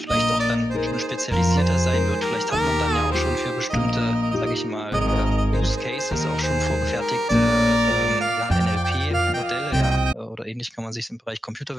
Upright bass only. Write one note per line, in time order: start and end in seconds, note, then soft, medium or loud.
0.10 0.90 A#1 medium
1.31 2.10 F2 loud
2.54 3.31 D#2 medium
3.73 4.50 A#1 loud
4.92 5.69 G#1 loud
6.11 6.88 D#2 medium
7.30 8.09 A#1 loud
8.50 9.29 F2 loud
9.72 10.13 C2 loud